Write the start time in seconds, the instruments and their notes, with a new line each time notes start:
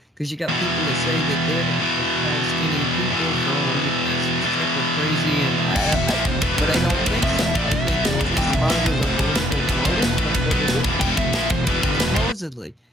0.49 distorted electric guitar E2 B2 E3
1.80 distorted electric guitar E2 B2 E3
3.11 distorted electric guitar E2 B2 E3
4.43 distorted electric guitar E2 B2 E3
5.76 fingered electric bass E1, distorted electric guitar E2 B2 E3, lead electric guitar G5, kick, crash
5.92 fingered electric bass E1, distorted electric guitar E2 B2, lead electric guitar E5, kick, ride
6.08 fingered electric bass A#1, distorted electric guitar A#2 F3 A#3, snare, ride
6.25 fingered electric bass E1, distorted electric guitar E2 B2, lead electric guitar C5, kick, ride
6.41 fingered electric bass E1, distorted electric guitar E2 B2 E3, lead electric guitar B4, kick, ride
6.56 fingered electric bass G1, distorted electric guitar G2 D3 G3, kick, ride
6.74 fingered electric bass E1, distorted electric guitar E2 B2, lead electric guitar B4, snare, ride
6.90 fingered electric bass F1, distorted electric guitar F2 C3 F3, lead electric guitar C5, kick, ride
7.05 fingered electric bass E1, distorted electric guitar E2 B2 E3, lead electric guitar B4, kick, ride
7.22 fingered electric bass F1, distorted electric guitar F2 C3 F3, lead electric guitar E5, kick, ride
7.38 fingered electric bass E1, distorted electric guitar E2 B2, snare, ride
7.54 fingered electric bass A1, distorted electric guitar A2 E3 A3, lead electric guitar D5, kick, ride
7.71 fingered electric bass E1, distorted electric guitar E2 B2, lead electric guitar E5, kick, ride
7.87 fingered electric bass B1, distorted electric guitar B2 F#3 B3, kick, ride
8.04 fingered electric bass E1, distorted electric guitar E2 B2, snare, ride
8.19 fingered electric bass E1, distorted electric guitar E2 B2 E3, kick, ride
8.35 fingered electric bass E1, distorted electric guitar E2 B2 E3, lead electric guitar G5, kick, ride
8.51 fingered electric bass E1, distorted electric guitar E2 B2, lead electric guitar E5, kick, ride
8.68 fingered electric bass A#1, distorted electric guitar A#2 F3 A#3, snare, ride
8.85 fingered electric bass E1, distorted electric guitar E2 B2, lead electric guitar C5, kick, ride
9.02 fingered electric bass E1, distorted electric guitar E2 B2 E3, kick, ride
9.18 fingered electric bass G1, distorted electric guitar G2 D3 G3, kick, ride
9.34 fingered electric bass E1, distorted electric guitar E2 B2, lead electric guitar B4, snare, ride
9.51 fingered electric bass F1, distorted electric guitar F2 C3 F3, lead electric guitar B4, kick, ride
9.68 fingered electric bass E1, distorted electric guitar E2 B2 E3, kick, ride
9.84 fingered electric bass F1, distorted electric guitar F2 C3 F3, lead electric guitar C5, kick, ride
10.00 fingered electric bass E1, distorted electric guitar E2 B2, lead electric guitar B4, snare, ride
10.17 fingered electric bass A1, distorted electric guitar A2 E3 A3, kick, ride
10.33 fingered electric bass E1, distorted electric guitar E2 B2, kick, ride
10.50 fingered electric bass B1, distorted electric guitar B2 F#3 B3, kick, ride
10.66 fingered electric bass E1, distorted electric guitar E2 B2, snare, ride
10.83 fingered electric bass E1, distorted electric guitar E2 B2 E3, kick, ride
10.99 fingered electric bass E1, distorted electric guitar E2 B2 E3, lead electric guitar G5, kick, crash
11.17 fingered electric bass E1, distorted electric guitar E2 B2, lead electric guitar E5, kick, ride
11.32 fingered electric bass A#1, distorted electric guitar A#2 F3 A#3, snare, ride
11.49 fingered electric bass E1, distorted electric guitar E2 B2, lead electric guitar C5, kick, ride
11.65 fingered electric bass E1, distorted electric guitar E2 B2 E3, lead electric guitar B4, kick, ride
11.82 fingered electric bass G1, distorted electric guitar G2 D3 G3, kick, ride
11.98 fingered electric bass E1, distorted electric guitar E2 B2, lead electric guitar B4, snare, ride
12.15 fingered electric bass F1, distorted electric guitar F2 C3 F3, lead electric guitar C5, kick, ride
12.29 lead electric guitar B4